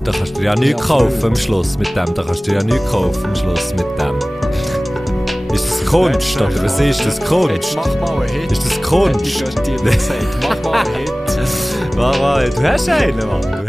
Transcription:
Already playing: F#1 C#3 F#3 A3 F#4 B4
0.14 A4, clap, closed hi-hat
0.35 G#4, closed hi-hat
0.57 G#4, closed hi-hat
0.78 A4, closed hi-hat
0.99 F#1 C#3 F#3 A3 F#4 C#5, kick, closed hi-hat
1.21 closed hi-hat
1.32 F#1 B4, kick
1.42 closed hi-hat
1.63 F#1 C#3 F#3 A3 F#4, kick, closed hi-hat
1.85 A4, clap, closed hi-hat
2.07 G#4, closed hi-hat
2.28 G#4, closed hi-hat
2.33 closed hi-hat
2.39 closed hi-hat
2.44 closed hi-hat
2.49 C#3 F#3 A3 F#4 A4, closed hi-hat, open hi-hat
2.60 closed hi-hat
2.70 B1 B2 D3 F#3 B3 D4 F#4 B4 D5, kick, closed hi-hat, crash
2.92 C#2, closed hi-hat
3.03 B1 C#5, kick
3.14 D5, closed hi-hat
3.24 cross-stick
3.34 B1 B2 F#3 D4 F#4, kick, closed hi-hat
3.57 B4, clap, closed hi-hat
3.78 A4 C#5, closed hi-hat
4.00 A4 B4, closed hi-hat
4.21 B4 D5, closed hi-hat
4.42 B1 B2 F#3 D4 F#4 C#5 D5, kick, closed hi-hat
4.64 closed hi-hat
4.74 C#5
4.85 B4, closed hi-hat
4.96 cross-stick
5.06 B1 B2 F#3 D4 F#4, kick, closed hi-hat
5.28 B4, clap, closed hi-hat
5.49 B1 A4 D5, kick, closed hi-hat
5.55 closed hi-hat
5.60 closed hi-hat
5.66 closed hi-hat
5.71 A4, closed hi-hat
5.82 B1, kick
5.91 B2 F#3 D4 F#4 B4, closed hi-hat
6.13 F#1 C#3 F#3 A3 F#4 C#5, kick, closed hi-hat
6.35 closed hi-hat
6.46 F#2 B4, kick
6.57 E5, closed hi-hat
6.67 cross-stick
6.78 F#1 C#3 F#3 A3 F#4, kick, closed hi-hat
7.00 A4, clap, closed hi-hat
7.21 G#4 D5, closed hi-hat
7.42 G#4 C#5, closed hi-hat
7.64 A4 D5, closed hi-hat
7.85 F#1 C#3 F#3 A3 F#4 C#5, kick, closed hi-hat
8.07 closed hi-hat
8.17 F#1 B4, kick
8.28 B4, closed hi-hat
8.49 F#1 C#3 F#3 A3 F#4, kick, closed hi-hat
8.71 A4, clap, closed hi-hat
8.82 A1
8.92 C#2 G#4 C#5, kick, closed hi-hat
9.14 G#4, closed hi-hat
9.19 closed hi-hat
9.25 closed hi-hat
9.30 closed hi-hat
9.34 C#3 F#3 A3 F#4 A4, closed hi-hat, open hi-hat
9.46 closed hi-hat
9.56 B1 B2 D3 F#3 B3 D4 F#4 B4 D5, kick, closed hi-hat
9.78 C#2, closed hi-hat
9.89 B1 C#5, kick
10.00 D5, closed hi-hat
10.10 cross-stick
10.20 B1 B2 F#3 D4 F#4, kick, closed hi-hat
10.42 B4, clap, closed hi-hat
10.64 A4 C#5, closed hi-hat
10.85 A4 B4, closed hi-hat
11.07 B4 D5, closed hi-hat
11.27 B1 B2 F#3 D4 F#4 C#5 D5, kick, closed hi-hat
11.50 closed hi-hat
11.60 C#5
11.71 B4, closed hi-hat
11.82 cross-stick
11.92 B1 B2 F#3 D4 F#4, kick, closed hi-hat
12.14 B4, clap, closed hi-hat
12.35 B1 A4 D5, kick, closed hi-hat
12.41 closed hi-hat
12.46 closed hi-hat
12.51 closed hi-hat
12.57 A4, closed hi-hat
12.67 B1, kick
12.77 B2 F#3 D4 F#4 B4, closed hi-hat
12.98 F#1 C#3 F#3 A3 F#4 C#5, kick, closed hi-hat
13.21 closed hi-hat
13.32 F#2 B4, kick
13.42 E5, closed hi-hat
13.53 cross-stick

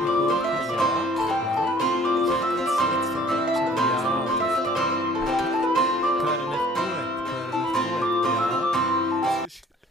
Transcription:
Already playing: A2 F3 C4 F4
0.05 D5 D6
0.26 A2 F3 C4 C5 C6
0.32 F4 C6
0.40 E6
0.44 E5
0.56 F3 C4 F4
0.69 D5 D6
0.76 G2 E3 C4 C6
0.80 E4 C5 C6
0.89 C6
0.95 C5 C6
1.14 A5 B5
1.19 A4
1.27 G2 E3 C4 E4 G4 G5
1.57 A4 A5
1.64 B4 B5
1.75 C6
1.79 A2 F3 C4 F4 C5 C6
2.05 D5 D6
2.27 A2 F3 C4 C5 C6
2.32 F4
2.42 E5 E6
2.57 F3 C4 F4
2.66 D5 D6
2.70 D6
2.78 G2 E3 C4 E4 C5 C6
2.91 C5 C6
3.15 D5 D6
3.27 G2 E3 C4 E4 E5 E6
3.38 E5
3.47 E5
3.56 A5
3.66 B4 B5
3.77 A2 F3 C4 F4 C5 C6
4.04 D5 D6
4.26 A2 F3 C4 C5 C6
4.31 F4
4.40 E5 E6
4.55 F3 C4 F4
4.65 D5 D6
4.75 G2 E3 C4 E4 C5 C6
4.90 C5 C6
5.15 A4 A5
5.26 G2 E3 C4 E4 G4 G5
5.33 G4
5.39 G4
5.53 A4 A5
5.57 A5
5.63 B4 B5
5.67 B5
5.75 A2 F3 C4 F4 C5 C6
6.03 D5 D6
6.25 A2 F3 C4 F4 C5 C6
6.47 A5
6.53 B4 B5
6.75 G2 E3 C4 E4 C5 C6
7.25 G2 E3 C4 E4
7.52 E3 C4 E4 A5
7.64 B5
7.74 A2 F3 C4 F4 C6
8.02 D6
8.23 A2 F3 C4 F4 C6
8.38 E6
8.51 F3 C4 F4
8.61 D6
8.73 G2 E3 C4 E4 C6
8.87 C6
9.11 A5
9.23 G2 E3 C4 E4 G5

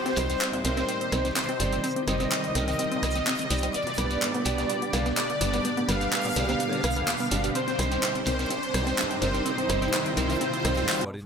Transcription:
Already playing: C3 D#3 G3 D#4 G4 C5, riser
0.06 C4, snare, closed hi-hat
0.16 C2 G3 C4 D#4 C5, cross-stick, closed hi-hat, open hi-hat, shekere
0.30 C4, closed hi-hat, shekere
0.41 C4, snare, clap, closed hi-hat, shekere
0.53 C4, closed hi-hat
0.65 C2 G3 C4 D#4 A#4 C5, closed hi-hat, open hi-hat, shekere
0.77 C4, snare, closed hi-hat, shekere
0.88 C4, closed hi-hat, shekere
1.01 C4, closed hi-hat
1.12 C2 G3 C4 D#4 D#5, cross-stick, snare, closed hi-hat, open hi-hat, shekere
1.25 C4, snare, closed hi-hat, shekere
1.36 C4 C5, snare, clap, closed hi-hat, shekere
1.49 C4, closed hi-hat
1.60 G1 G3 C4 D#4 D5, snare, closed hi-hat, open hi-hat, shekere
1.72 C4, closed hi-hat, shekere
1.83 C4 F4, closed hi-hat, shekere
1.96 C4, closed hi-hat
2.08 G1 G3 C4 D#4 C5 D#5, cross-stick, closed hi-hat, open hi-hat, shekere
2.20 C4, closed hi-hat, shekere
2.31 C4, snare, clap, closed hi-hat, shekere
2.44 C4, closed hi-hat
2.55 C2 G3 C4 D#4 A#4, closed hi-hat, open hi-hat, shekere
2.68 C4, snare, closed hi-hat, shekere
2.79 C4, closed hi-hat, shekere
2.92 C4, closed hi-hat
3.03 C2 G3 C4 D#4 D#5, cross-stick, closed hi-hat, open hi-hat, shekere
3.15 C4, closed hi-hat, shekere
3.26 C4, snare, clap, closed hi-hat, shekere
3.39 C4, closed hi-hat
3.50 C2 G3 C4 D#4 D5, open hi-hat, shekere
3.62 C4, closed hi-hat, open hi-hat, shekere
3.74 B2 D3 B3 D4 D5, closed hi-hat, shekere
3.87 B3, snare, closed hi-hat
3.98 C2 G3 B3 D4 B4, cross-stick, closed hi-hat, open hi-hat, shekere
4.10 B3, closed hi-hat, shekere
4.22 B3, snare, clap, closed hi-hat, shekere
4.34 B3, closed hi-hat
4.45 C2 G3 B3 D4 G4 D5, closed hi-hat, open hi-hat, shekere
4.58 B3, snare, closed hi-hat, shekere
4.69 B3, closed hi-hat, shekere
4.82 B3, closed hi-hat
4.93 C2 G3 B3 D4 F5, cross-stick, snare, closed hi-hat, open hi-hat, shekere
5.05 B3, snare, closed hi-hat, shekere
5.16 B3 D5, snare, clap, closed hi-hat, shekere
5.30 B3, closed hi-hat
5.41 G1 G3 B3 D4 D5, snare, closed hi-hat, open hi-hat, shekere
5.53 B3, closed hi-hat, shekere
5.65 B3, closed hi-hat, shekere
5.77 B3, closed hi-hat
5.88 G1 G3 B3 D4 B4 F5, cross-stick, closed hi-hat, open hi-hat, shekere
6.01 B3, closed hi-hat, shekere
6.12 B3, snare, clap, closed hi-hat, shekere
6.25 B3, closed hi-hat
6.36 C2 G3 B3 D4 G4, closed hi-hat, open hi-hat, shekere
6.49 B3, snare, closed hi-hat, shekere
6.60 B3, closed hi-hat, shekere
6.72 B3, closed hi-hat
6.83 C2 G3 B3 D4 B4 F5, cross-stick, closed hi-hat, open hi-hat, shekere
6.96 B3, closed hi-hat, shekere
7.07 B3, snare, clap, closed hi-hat, shekere
7.20 B3, closed hi-hat
7.31 G1 G3 B3 D4 D5, open hi-hat, shekere
7.44 G4, closed hi-hat, open hi-hat, shekere
7.55 C3 D#3 C4 D#4 C5, closed hi-hat, shekere
7.68 C4, snare, closed hi-hat
7.79 C2 G3 C4 D#4 C5, cross-stick, closed hi-hat, open hi-hat, shekere
7.91 C4, closed hi-hat, shekere
8.03 C4, snare, clap, closed hi-hat, shekere
8.15 C4, closed hi-hat
8.26 C2 G3 C4 D#4 A#4 C5, closed hi-hat, open hi-hat, shekere
8.39 C4, snare, closed hi-hat, shekere
8.50 C4 C5, closed hi-hat, shekere
8.63 C4, closed hi-hat
8.74 C2 G3 C4 D#4 C5, cross-stick, snare, closed hi-hat, open hi-hat, shekere
8.87 C4, snare, closed hi-hat, shekere
8.97 C4, snare, clap, closed hi-hat, shekere
9.11 C4, closed hi-hat
9.22 G1 G3 C4 D#4 A#4 C5, snare, closed hi-hat, open hi-hat, shekere
9.34 C4, closed hi-hat, shekere
9.45 C4 F4 C5, closed hi-hat, shekere
9.58 C4, closed hi-hat
9.69 G1 G3 C4 D#4 C5, cross-stick, closed hi-hat, open hi-hat, shekere
9.82 C4, closed hi-hat, shekere
9.93 C4, snare, clap, closed hi-hat, shekere
10.06 C4, closed hi-hat
10.17 C2 G3 C4 D#4 A#4 C5, closed hi-hat, open hi-hat, shekere
10.29 C4, snare, closed hi-hat, shekere
10.41 C4 C5, closed hi-hat, shekere
10.53 C4, closed hi-hat
10.65 C2 G3 C4 D#4 C5, cross-stick, closed hi-hat, open hi-hat, shekere
10.77 C4, closed hi-hat, shekere
10.88 C4, snare, clap, closed hi-hat, shekere
11.01 C4, closed hi-hat

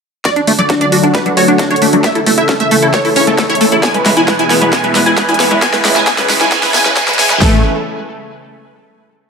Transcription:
0.25 D3 F#3 A3 F#4 D5, kick, snare, closed hi-hat, riser
0.36 D4, closed hi-hat
0.47 D2 A3 D4, open hi-hat
0.59 D2 F#3 D5, closed hi-hat
0.70 D4 F#4, kick, snare, closed hi-hat
0.81 D2 D4 D5, closed hi-hat
0.92 D4 F#4, open hi-hat
1.03 D2 D4, closed hi-hat
1.15 A3 B4, kick, snare, closed hi-hat
1.26 F#3 D4, closed hi-hat
1.37 D2 F#4 C#5, open hi-hat
1.48 D1 D4, closed hi-hat
1.59 D4 F#4, kick, snare, closed hi-hat
1.71 A1 D4 C#5, closed hi-hat
1.76 closed hi-hat
1.82 A3 D4, open hi-hat
1.93 D2 F#3 D4, closed hi-hat
2.04 C#3 E3 A3 E4 E5, kick, snare, closed hi-hat
2.15 E4 A4, closed hi-hat
2.26 A1 A3 A4, open hi-hat
2.38 A1 E4 E5, closed hi-hat
2.49 C#4 A4, kick, snare, closed hi-hat
2.60 A1 A3 E5, closed hi-hat
2.71 A3 A4, open hi-hat
2.82 A1 E4 A4, closed hi-hat
2.94 A3 C#5, kick, snare, closed hi-hat
3.05 E4 A4, open hi-hat
3.16 A1 C#4 C#5, open hi-hat
3.27 A2 A3 A4, closed hi-hat
3.38 A3 A4, kick, snare, closed hi-hat
3.50 E1 E4 C#5, closed hi-hat
3.55 closed hi-hat
3.61 A3 A4, open hi-hat
3.72 A1 E4 A4, closed hi-hat
3.83 B2 G#3 B3 G#5, kick, snare, closed hi-hat
3.94 G#3 B4, closed hi-hat
4.06 E2 G#3 B4, snare, open hi-hat
4.17 E2 E4 G#5, closed hi-hat
4.28 G#3 B4, kick, snare, closed hi-hat
4.39 E2 E4 G#5, closed hi-hat
4.50 B3 B4, snare, open hi-hat
4.61 E2 G#3 B4, closed hi-hat
4.73 B3 G#5, kick, snare, closed hi-hat
4.84 G#3 B4, closed hi-hat
4.95 E2 G#3 B4, snare, open hi-hat
5.06 E1 E4 G#5, closed hi-hat
5.17 G#3 B4, kick, snare, closed hi-hat
5.29 D2 E4 G#5, closed hi-hat
5.34 closed hi-hat
5.40 B3 B4, snare, open hi-hat
5.51 E2 G#3 B4, closed hi-hat
5.62 C#3 G#3 B3 G#5, kick, snare, closed hi-hat
5.73 G#3 B4, snare, closed hi-hat
5.85 C#2 G#3 B4, snare, open hi-hat
5.96 C#2 E4 G#5, snare, closed hi-hat
6.07 B3 G#5, kick, snare, closed hi-hat
6.18 C#2 G#3 B4, snare, closed hi-hat
6.29 G#3 B4, snare, open hi-hat
6.41 C#2 E4 G#5, snare, closed hi-hat
6.52 B3 G#5, kick, snare, closed hi-hat
6.63 G#3 B4, snare, open hi-hat
6.74 C#2 B3 G#5, snare, open hi-hat
6.85 C#2 G#3 B4, snare
6.97 B3 G#5, kick, snare, closed hi-hat
7.08 G#1 G#3 B4, snare, closed hi-hat
7.13 closed hi-hat
7.19 B3 G#5, snare, open hi-hat
7.30 C#2 G#3 B4, snare
7.41 A1 C#3 E3 A3 E4 A4, kick, snare, open hi-hat

